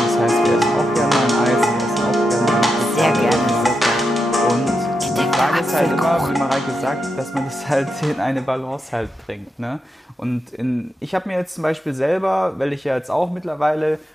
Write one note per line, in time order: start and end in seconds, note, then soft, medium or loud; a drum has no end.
0.00 4.63 D3 medium
0.00 4.63 G#3 medium
0.00 0.24 A#3 medium
0.00 4.63 A#3 medium
0.00 0.24 F4 medium
0.00 0.29 F4 medium
0.00 4.62 F4 loud
0.00 0.25 G#4 medium
0.00 0.25 D5 loud
0.28 0.58 A#3 medium
0.28 0.58 F4 medium
0.28 3.96 F4 medium
0.28 0.58 G#4 medium
0.28 0.59 G#5 medium
0.28 shaker medium
0.45 0.91 A#1 medium
0.45 closed hi-hat soft
0.45 shaker soft
0.61 0.92 A#3 medium
0.61 0.92 F4 medium
0.61 0.92 G#4 medium
0.61 0.92 D5 loud
0.61 kick loud
0.61 closed hi-hat medium
0.61 low woodblock medium
0.61 shaker soft
0.79 shaker soft
0.95 1.10 A#1 medium
0.95 1.42 A#3 medium
0.95 1.43 F4 medium
0.95 1.43 G#4 medium
0.95 1.43 D5 medium
0.95 kick loud
0.95 shaker medium
1.13 1.27 A#1 medium
1.13 clap medium
1.13 shaker soft
1.29 closed hi-hat medium
1.29 shaker soft
1.46 1.60 A#3 medium
1.46 1.60 F4 medium
1.46 1.61 G#4 medium
1.46 1.61 D5 medium
1.46 closed hi-hat soft
1.46 shaker soft
1.63 1.77 A#2 medium
1.63 low woodblock medium
1.63 shaker medium
1.80 closed hi-hat soft
1.80 shaker soft
1.97 2.44 A#3 medium
1.97 2.44 F4 medium
1.97 2.44 G#4 medium
1.97 2.44 D5 medium
1.97 kick loud
1.97 closed hi-hat medium
1.97 shaker soft
2.14 closed hi-hat soft
2.30 shaker medium
2.47 2.61 F1 medium
2.47 2.94 A#3 medium
2.47 2.94 F4 medium
2.47 2.94 G#4 medium
2.47 2.95 D5 loud
2.47 closed hi-hat soft
2.47 shaker soft
2.64 clap medium
2.64 closed hi-hat medium
2.64 low woodblock medium
2.64 shaker soft
2.81 closed hi-hat soft
2.81 shaker soft
2.98 3.28 A#3 medium
2.98 3.28 F4 medium
2.98 3.28 G#4 medium
2.98 3.29 G#5 loud
2.98 shaker medium
3.15 3.49 A#1 medium
3.15 closed hi-hat soft
3.15 shaker soft
3.31 3.61 A#3 medium
3.31 3.62 F4 medium
3.31 3.62 G#4 medium
3.31 3.62 D5 loud
3.31 kick loud
3.31 closed hi-hat medium
3.31 shaker soft
3.49 3.63 G#1 loud
3.49 closed hi-hat soft
3.49 shaker soft
3.65 kick loud
3.65 low woodblock medium
3.65 shaker medium
3.82 4.29 A#3 medium
3.82 4.29 F4 medium
3.82 4.29 G#4 medium
3.82 4.30 D5 loud
3.82 clap medium
3.82 closed hi-hat soft
3.82 shaker soft
3.99 closed hi-hat medium
3.99 shaker soft
4.16 closed hi-hat soft
4.16 shaker soft
4.33 4.47 A#3 medium
4.33 4.47 F4 medium
4.33 4.47 G#4 medium
4.33 4.48 D5 loud
4.33 shaker medium
4.50 closed hi-hat soft
4.50 shaker soft
4.66 5.18 F#1 medium
4.66 10.02 C#3 medium
4.66 5.13 F#3 medium
4.66 10.02 F#3 medium
4.66 10.02 A#3 medium
4.66 5.13 F#4 medium
4.66 5.14 A#4 medium
4.66 10.02 F5 medium
4.66 5.14 F5 medium
4.66 kick loud
4.66 shaker soft
5.01 shaker medium
5.17 5.31 C#2 medium
5.17 5.64 F#3 medium
5.17 5.64 F#4 medium
5.17 5.64 A#4 medium
5.17 5.64 F5 medium
5.17 shaker soft
5.34 clap medium
5.34 low woodblock medium
5.34 shaker soft
5.67 5.97 F#3 medium
5.67 5.97 F#4 medium
5.67 5.98 A#4 medium
5.67 5.98 G#5 medium
5.67 shaker medium
5.85 6.30 F#1 medium
5.85 shaker soft
6.01 6.31 F#3 medium
6.01 6.31 F#4 medium
6.01 6.32 A#4 medium
6.01 6.32 F5 medium
6.01 kick loud
6.01 shaker soft
6.19 shaker soft
6.34 6.49 F#1 medium
6.34 6.82 F#3 medium
6.34 6.82 F#4 medium
6.34 6.82 A#4 medium
6.34 6.82 F5 medium
6.34 kick loud
6.34 low woodblock medium
6.34 shaker medium
6.52 6.66 F#1 medium
6.52 clap medium
6.52 shaker soft
6.69 shaker soft
6.85 6.99 F#3 medium
6.85 7.00 F#4 medium
6.85 7.00 A#4 medium
6.85 7.00 F5 medium
6.85 shaker soft
7.03 7.17 F#2 medium
7.03 kick medium
7.03 shaker medium
7.20 shaker soft
7.35 7.82 F#3 medium
7.35 7.83 F#4 medium
7.35 7.83 A#4 medium
7.35 7.83 F5 medium
7.35 kick loud
7.35 low woodblock medium
7.35 shaker soft
7.71 shaker medium
7.86 8.01 C#2 medium
7.86 8.33 F#3 medium
7.86 8.33 F#4 medium
7.86 8.34 A#4 medium
7.86 8.34 F5 medium
7.86 shaker soft
8.04 clap medium
8.04 shaker soft
8.37 8.67 F#3 medium
8.37 8.67 F#4 medium
8.37 8.68 A#4 medium
8.37 8.68 G#5 medium
8.37 low woodblock medium
8.37 shaker medium
8.55 8.89 F#1 medium
8.55 shaker soft
8.70 9.00 F#3 medium
8.70 9.01 F#4 medium
8.70 9.01 A#4 medium
8.70 9.01 F5 medium
8.70 kick loud
8.70 shaker soft
8.89 9.02 C#2 medium
8.89 shaker soft
9.04 9.51 F#3 medium
9.04 9.51 F#4 medium
9.04 9.52 A#4 medium
9.04 9.52 F5 medium
9.04 kick loud
9.04 shaker medium
9.22 clap medium
9.22 shaker soft
9.39 low woodblock medium
9.39 shaker soft
9.54 9.69 F#3 medium
9.54 9.69 F#4 medium
9.54 9.69 A#4 medium
9.54 9.70 F5 medium
9.54 shaker soft
9.72 kick medium
9.72 shaker medium
9.90 shaker soft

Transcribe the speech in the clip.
Das heißt, wir essen auch gern mal ein Eis, wir essen auch gern mal eine Pizza Sehr oder gerne irgendwas. sogar. Und die Frage ist halt immer, wie Mareike sagt, dass man das halt in eine Balance halt bringt. Ne? Und in, ich habe mir jetzt zum Beispiel selber, weil ich ja jetzt auch mittlerweile,